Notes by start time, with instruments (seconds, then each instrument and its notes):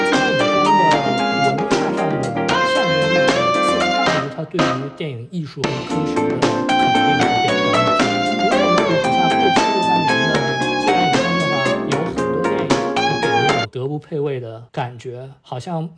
Already playing: tine electric piano G3 D4 D#4 F4 A#4, lead electric guitar A#4
0.00 clean electric guitar D4 G4, low conga
0.12 fretless electric bass D#2, clean electric guitar A#3 D4 G4, lead electric guitar C5, snare, closed hi-hat, high conga
0.38 tine electric piano G3 D4 D#4 F4 A4, clean electric guitar A#3 D4 G4, lead electric guitar D5, closed hi-hat
0.53 fretless electric bass D#2, clean electric guitar D4 G4, low conga
0.65 lead electric guitar A#5, closed hi-hat
0.79 clean electric guitar D4 G4
0.91 fretless electric bass A#1, clean electric guitar F3 A#3 C#4 G#4, lead electric guitar F5, kick, closed hi-hat, high conga
1.05 tine electric piano G#3 C4 C#4 F4 A#4, low conga
1.18 clean electric guitar F3 A#3 C#4 G#4, muted fretless electric bass stroke, closed hi-hat, low conga
1.31 fretless electric bass A#1, clean electric guitar A#3 C#4 G#4
1.44 closed hi-hat
1.58 clean electric guitar A#3 C#4 G#4, low conga
1.70 fretless electric bass D#2, clean electric guitar F3 A#3 C#4 G4, tine electric piano G3 C#4 D#4 F4 A#4, snare, closed hi-hat, high conga
1.97 clean electric guitar F3 A#3 C#4 G4, tine electric piano D#5, closed hi-hat
2.10 fretless electric bass D#2, clean electric guitar A#3 C#4 G4, low conga
2.23 tine electric piano F5, closed hi-hat
2.35 tine electric piano G3 C#4 D#4 F4 A#4, clean electric guitar A#3 C#4 G4
2.49 fretless electric bass F2, clean electric guitar D#3 A3 C4 F4, lead electric guitar C5, kick, closed hi-hat, high conga
2.64 low conga
2.75 clean electric guitar D#3 A3 C4 F4, muted fretless electric bass stroke, closed hi-hat, low conga
2.88 fretless electric bass F2, clean electric guitar A3 C4 F4
3.02 tine electric piano G3 C4 D#4 F4 A4, closed hi-hat
3.16 clean electric guitar A3 C4 F4, low conga
3.28 fretless electric bass F2, clean electric guitar D#3 A3 C4 F4, lead electric guitar D5, snare, closed hi-hat, high conga
3.54 clean electric guitar D#3 A3 C4 F4, tine electric piano G3 C4 D#4 F4 C5, closed hi-hat
3.68 fretless electric bass F2, clean electric guitar A3 C4 F4, low conga
3.80 lead electric guitar F5, closed hi-hat
3.94 clean electric guitar A3 C4 F4
4.06 fretless electric bass F2, clean electric guitar C4 D#4 F4, tine electric piano C4 D#4 F4, lead electric guitar C5 D#5 F5, kick, snare, high conga
4.59 fretless electric bass F2, clean electric guitar C4 D#4 F4, tine electric piano C4 D#4 F4, lead electric guitar C5 D#5 F5, kick, snare, high conga
5.64 fretless electric bass A#1, clean electric guitar F3 C4 D4 A4, kick, crash, high conga
5.77 low conga
5.89 fretless electric bass F2, tine electric piano A#3 C4 D4 F4 A4, closed hi-hat
6.16 fretless electric bass A1, clean electric guitar F3 C4 D4 A4, closed hi-hat
6.30 low conga
6.42 clean electric guitar F3 C4 D4 A4, tine electric piano A#3 C4 D4 F4 C5, kick, snare, closed hi-hat, high conga
6.56 muted fretless electric bass stroke
6.69 fretless electric bass A#1, lead electric guitar G5, closed hi-hat, low conga
6.83 low conga
6.95 tine electric piano A#3 C4 D4 F4 A4, clean electric guitar C4 D4 A4, closed hi-hat
7.09 fretless electric bass F2
7.20 fretless electric bass B1, clean electric guitar F#3 C#4 D4 A4, lead electric guitar F#5, kick, closed hi-hat, high conga
7.36 low conga
7.47 fretless electric bass B1, tine electric piano A3 C#4 D4 F#4 B4, lead electric guitar C#5, closed hi-hat
7.73 fretless electric bass B1, clean electric guitar F#3 C#4 D4 A4, lead electric guitar E5, closed hi-hat
7.87 low conga
7.99 fretless electric bass A#1, tine electric piano G#3 D4 F4 G4 C5, clean electric guitar G#3 C4 D4 G4, lead electric guitar F5, kick, snare, closed hi-hat, high conga
8.26 fretless electric bass A#2, closed hi-hat, low conga
8.39 low conga
8.51 fretless electric bass F2, tine electric piano G#3 D4 F4 G4 C5, clean electric guitar C4 D4 G4, lead electric guitar D5, closed hi-hat
8.78 fretless electric bass A1, clean electric guitar G3 C4 E4 A4, kick, closed hi-hat, high conga
8.91 low conga
9.03 fretless electric bass E2, tine electric piano A3 C4 E4 G4 C5, lead electric guitar G5, closed hi-hat
9.30 fretless electric bass G1, clean electric guitar G3 C4 E4 A4, lead electric guitar G5, closed hi-hat
9.43 low conga
9.56 clean electric guitar G3 C4 E4 A4, tine electric piano A3 C4 E4 G4 D#5, lead electric guitar A5, kick, snare, closed hi-hat, high conga
9.69 muted fretless electric bass stroke
9.83 fretless electric bass A1, closed hi-hat, low conga
9.96 low conga
10.08 tine electric piano A3 C4 E4 G4 C5, clean electric guitar C4 E4 A4, lead electric guitar G#5, closed hi-hat
10.21 fretless electric bass E2
10.34 fretless electric bass C2, clean electric guitar F#3 C4 D#4 A#4, kick, closed hi-hat, high conga, low conga
10.48 low conga
10.59 fretless electric bass C2, tine electric piano A#3 D4 D#4 F#4 C5, closed hi-hat, low conga
10.87 fretless electric bass C2, clean electric guitar F#3 C4 D#4 A#4, lead electric guitar F#5, closed hi-hat
11.01 low conga
11.11 fretless electric bass F2, tine electric piano A3 C#4 D#4 F4 C#5, clean electric guitar C#4 D#4 A4 C5, lead electric guitar C#5, kick, snare, closed hi-hat, high conga, low conga
11.40 fretless electric bass F3, closed hi-hat
11.53 muted fretless electric bass stroke, low conga
11.65 fretless electric bass C2, tine electric piano A3 C#4 D#4 F4 G4, clean electric guitar D#4 A4 C5, closed hi-hat
11.91 fretless electric bass A#1, clean electric guitar G#3 C#4 F4 A#4, kick, closed hi-hat, high conga
12.06 low conga
12.16 fretless electric bass F2, tine electric piano A#3 C#4 F4 G#4 C5, closed hi-hat
12.44 fretless electric bass G#1, clean electric guitar G#3 C#4 F4 A#4, closed hi-hat
12.59 low conga
12.70 clean electric guitar G#3 C#4 F4 A#4, tine electric piano A#3 C#4 F4 G#4 C#5, kick, snare, closed hi-hat, high conga
12.96 fretless electric bass A#1, lead electric guitar G#5, closed hi-hat
13.10 low conga
13.23 tine electric piano A#3 C#4 F4 G#4 A#4, clean electric guitar C#4 F4 A#4, closed hi-hat
13.36 fretless electric bass A#1, lead electric guitar G5
13.49 fretless electric bass B1, clean electric guitar F3 B3 D4 A4, lead electric guitar F5, kick, closed hi-hat, high conga